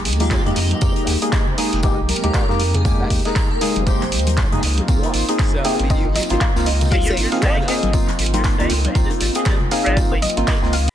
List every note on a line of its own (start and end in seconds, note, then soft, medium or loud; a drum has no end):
0.00 4.59 G#3 medium
0.00 10.89 A#3 medium
0.00 10.89 D#4 medium
0.00 4.59 G4 medium
0.05 0.37 D#2 medium
0.05 open hi-hat loud
0.05 tambourine medium
0.13 closed hi-hat medium
0.20 0.41 G#3 loud
0.20 0.41 A#3 medium
0.20 0.41 D#4 medium
0.20 0.43 F4 medium
0.20 0.41 G4 loud
0.20 closed hi-hat soft
0.20 closed hi-hat medium
0.20 high conga medium
0.31 kick loud
0.31 snare loud
0.31 clap loud
0.31 closed hi-hat medium
0.31 tambourine medium
0.45 0.52 F2 loud
0.45 0.59 G#3 loud
0.45 0.59 A#3 medium
0.45 1.16 D#4 loud
0.45 0.59 D#4 medium
0.45 0.59 G4 loud
0.45 closed hi-hat soft
0.45 low conga medium
0.56 0.74 F2 loud
0.56 open hi-hat loud
0.56 tambourine medium
0.71 closed hi-hat medium
0.71 high conga medium
0.81 0.91 F2 loud
0.81 1.18 G#3 medium
0.81 1.18 A#3 medium
0.81 1.18 D#4 medium
0.81 1.18 G4 medium
0.81 kick loud
0.81 closed hi-hat medium
0.81 tambourine medium
0.96 closed hi-hat soft
1.07 1.17 D#2 medium
1.07 open hi-hat loud
1.07 tambourine medium
1.22 1.45 G#3 medium
1.22 1.45 A#3 medium
1.22 1.45 D#4 medium
1.22 1.45 G#4 medium
1.22 closed hi-hat medium
1.22 closed hi-hat soft
1.32 kick loud
1.32 snare loud
1.32 clap loud
1.32 closed hi-hat medium
1.32 tambourine medium
1.47 low conga medium
1.58 1.80 G#3 medium
1.58 1.80 A#3 medium
1.58 1.80 D#4 medium
1.58 1.80 G#4 loud
1.58 open hi-hat loud
1.58 tambourine medium
1.73 2.00 F1 medium
1.73 closed hi-hat soft
1.83 2.00 G#3 medium
1.83 2.00 A#3 medium
1.83 2.00 D#4 medium
1.83 2.00 G4 loud
1.83 kick loud
1.83 closed hi-hat medium
1.83 tambourine medium
1.98 2.13 C2 loud
2.08 2.71 A#4 medium
2.08 open hi-hat loud
2.08 tambourine medium
2.08 high conga medium
2.16 closed hi-hat medium
2.24 2.30 D#2 loud
2.24 2.45 G#3 loud
2.24 2.45 A#3 medium
2.24 2.45 D#4 medium
2.24 2.45 G4 loud
2.24 closed hi-hat soft
2.34 kick loud
2.34 snare loud
2.34 clap loud
2.34 closed hi-hat medium
2.34 tambourine medium
2.49 3.04 F2 loud
2.49 2.62 G#3 loud
2.49 2.62 A#3 medium
2.49 2.62 D#4 medium
2.49 2.62 G4 loud
2.49 snare soft
2.59 open hi-hat loud
2.59 tambourine medium
2.74 2.81 G#4 medium
2.74 closed hi-hat soft
2.74 low conga medium
2.85 3.22 G#3 medium
2.85 3.22 A#3 medium
2.85 3.22 D#4 medium
2.85 3.22 G4 medium
2.85 2.95 G#4 medium
2.85 kick loud
2.85 closed hi-hat medium
2.85 tambourine medium
3.10 3.20 D#2 medium
3.10 kick medium
3.10 open hi-hat loud
3.10 tambourine medium
3.25 3.49 G#3 medium
3.25 3.49 A#3 medium
3.25 3.49 D#4 medium
3.25 3.49 G#4 medium
3.25 3.50 A#4 loud
3.25 snare medium
3.25 closed hi-hat medium
3.36 kick loud
3.36 snare loud
3.36 clap loud
3.36 closed hi-hat medium
3.36 tambourine loud
3.50 3.67 A#4 medium
3.50 low conga medium
3.61 3.83 G#3 medium
3.61 3.83 A#3 medium
3.61 3.84 D#4 medium
3.61 3.84 G#4 loud
3.61 snare soft
3.61 open hi-hat loud
3.61 tambourine medium
3.76 4.14 F1 medium
3.76 closed hi-hat soft
3.76 high conga medium
3.87 4.03 G#3 loud
3.87 4.03 A#3 medium
3.87 4.03 D#4 medium
3.87 4.03 G4 loud
3.87 4.38 C5 medium
3.87 kick loud
3.87 closed hi-hat medium
3.87 tambourine medium
4.01 clap soft
4.01 closed hi-hat soft
4.01 high conga medium
4.12 4.44 D#2 medium
4.12 open hi-hat loud
4.12 tambourine medium
4.19 closed hi-hat medium
4.27 closed hi-hat medium
4.27 closed hi-hat soft
4.27 high conga medium
4.37 kick loud
4.37 snare loud
4.37 clap loud
4.37 closed hi-hat medium
4.37 tambourine medium
4.52 4.59 F2 medium
4.52 4.62 G#3 medium
4.52 4.62 A#3 medium
4.52 4.62 D#4 medium
4.52 4.62 G#4 medium
4.52 closed hi-hat soft
4.52 low conga medium
4.63 4.81 C#2 loud
4.63 10.89 C4 medium
4.63 10.89 F4 medium
4.63 open hi-hat loud
4.63 tambourine medium
4.78 closed hi-hat soft
4.78 high conga medium
4.88 4.98 C#2 loud
4.88 5.25 A#3 medium
4.88 5.25 C4 medium
4.88 5.25 D#4 medium
4.88 5.25 F4 medium
4.88 kick loud
4.88 closed hi-hat medium
4.88 tambourine medium
5.03 closed hi-hat soft
5.03 high bongo medium
5.14 5.23 G#1 medium
5.14 open hi-hat loud
5.14 tambourine medium
5.29 5.52 A#3 medium
5.29 5.52 C4 medium
5.29 5.52 D#4 medium
5.29 5.52 G#4 medium
5.29 closed hi-hat medium
5.29 closed hi-hat soft
5.39 kick loud
5.39 snare loud
5.39 clap loud
5.39 closed hi-hat medium
5.39 tambourine loud
5.54 low conga medium
5.64 5.87 A#3 medium
5.64 5.87 C4 medium
5.64 5.87 D#4 medium
5.64 5.87 G#4 loud
5.64 5.91 G5 loud
5.64 open hi-hat loud
5.64 tambourine medium
5.79 5.94 G#1 medium
5.79 closed hi-hat soft
5.90 6.07 A#3 medium
5.90 6.07 C4 medium
5.90 6.07 D#4 medium
5.90 6.07 F4 loud
5.90 6.14 D#5 loud
5.90 kick loud
5.90 closed hi-hat medium
5.90 tambourine medium
6.05 6.19 G#1 loud
6.05 high bongo medium
6.15 6.39 D#5 loud
6.15 snare medium
6.15 open hi-hat loud
6.15 tambourine medium
6.15 high conga medium
6.23 closed hi-hat medium
6.30 6.37 G#1 loud
6.30 6.51 A#3 loud
6.30 6.51 C4 medium
6.30 6.51 D#4 medium
6.30 6.51 F4 loud
6.30 closed hi-hat soft
6.41 6.67 F5 loud
6.41 kick loud
6.41 clap loud
6.41 closed hi-hat medium
6.41 tambourine medium
6.56 7.11 C#2 loud
6.56 6.69 A#3 loud
6.56 6.69 C4 medium
6.56 6.69 D#4 medium
6.56 6.69 F4 loud
6.56 snare medium
6.56 tambourine medium
6.66 6.93 D#5 medium
6.66 closed hi-hat soft
6.66 open hi-hat loud
6.81 closed hi-hat soft
6.81 tambourine medium
6.81 low conga medium
6.91 7.28 A#3 medium
6.91 7.29 C4 medium
6.91 7.29 D#4 medium
6.91 7.29 F4 medium
6.91 7.31 F5 loud
6.91 kick loud
6.91 snare loud
6.91 closed hi-hat medium
7.06 closed hi-hat soft
7.06 high bongo medium
7.17 7.27 G#1 medium
7.17 open hi-hat loud
7.17 tambourine medium
7.32 7.55 A#3 medium
7.32 7.56 C4 medium
7.32 7.56 D#4 medium
7.32 7.56 G#4 medium
7.32 7.69 F5 loud
7.32 snare medium
7.32 closed hi-hat medium
7.42 kick loud
7.42 snare loud
7.42 clap loud
7.42 closed hi-hat medium
7.42 tambourine medium
7.57 low conga medium
7.68 7.90 A#3 medium
7.68 7.90 C4 medium
7.68 7.90 D#4 medium
7.68 7.90 G#4 loud
7.68 8.66 D#5 medium
7.68 snare soft
7.68 open hi-hat loud
7.68 tambourine medium
7.83 7.97 G#1 medium
7.83 closed hi-hat soft
7.83 high conga medium
7.93 8.10 A#3 loud
7.93 8.10 C4 medium
7.93 8.10 D#4 medium
7.93 8.10 F4 loud
7.93 kick loud
7.93 closed hi-hat medium
7.93 tambourine medium
8.08 clap soft
8.08 closed hi-hat soft
8.08 high conga medium
8.19 8.50 G#1 medium
8.19 open hi-hat loud
8.19 tambourine medium
8.26 closed hi-hat medium
8.33 8.55 A#3 loud
8.33 8.55 C4 medium
8.33 8.55 D#4 medium
8.33 8.55 F4 loud
8.33 closed hi-hat medium
8.33 closed hi-hat soft
8.33 high bongo soft
8.33 high conga medium
8.44 kick loud
8.44 snare loud
8.44 clap loud
8.44 closed hi-hat medium
8.44 tambourine medium
8.59 8.66 C#2 loud
8.59 8.72 A#3 medium
8.59 8.72 C4 medium
8.59 8.72 D#4 medium
8.59 8.72 F4 loud
8.59 closed hi-hat soft
8.59 low conga medium
8.70 8.88 C#2 loud
8.70 open hi-hat loud
8.70 tambourine medium
8.85 closed hi-hat medium
8.85 high conga medium
8.95 9.05 C#2 loud
8.95 9.32 A#3 medium
8.95 9.32 C4 medium
8.95 9.32 D#4 medium
8.95 9.32 F4 medium
8.95 kick loud
8.95 closed hi-hat medium
8.95 tambourine medium
9.10 closed hi-hat soft
9.10 high bongo medium
9.20 9.30 G#1 medium
9.20 open hi-hat loud
9.20 tambourine medium
9.35 9.59 A#3 medium
9.35 9.59 C4 medium
9.35 9.59 D#4 medium
9.35 9.59 G#4 medium
9.35 closed hi-hat soft
9.35 closed hi-hat medium
9.45 kick loud
9.45 snare loud
9.45 clap loud
9.45 closed hi-hat medium
9.45 tambourine medium
9.61 low conga medium
9.71 9.94 A#3 medium
9.71 9.94 C4 medium
9.71 9.94 D#4 medium
9.71 9.94 G#4 loud
9.71 10.24 F5 loud
9.71 open hi-hat loud
9.71 tambourine medium
9.86 10.01 G#1 medium
9.86 closed hi-hat medium
9.97 10.13 A#3 medium
9.97 10.13 C4 medium
9.97 10.13 D#4 medium
9.97 10.14 F4 loud
9.97 kick loud
9.97 closed hi-hat medium
9.97 tambourine medium
10.12 10.26 G#1 loud
10.12 high bongo medium
10.22 10.47 D#5 loud
10.22 open hi-hat loud
10.22 tambourine medium
10.22 high conga medium
10.30 closed hi-hat medium
10.37 10.44 G#1 loud
10.37 10.58 A#3 loud
10.37 10.58 C4 medium
10.37 10.58 D#4 medium
10.37 10.58 F4 loud
10.37 closed hi-hat medium
10.47 10.74 D#5 loud
10.47 kick loud
10.47 snare loud
10.47 clap loud
10.47 closed hi-hat medium
10.47 tambourine medium
10.62 10.89 C#2 loud
10.62 10.76 A#3 loud
10.62 10.76 C4 medium
10.62 10.76 D#4 medium
10.62 10.76 F4 loud
10.62 snare soft
10.73 10.89 F5 loud
10.73 open hi-hat loud
10.73 tambourine medium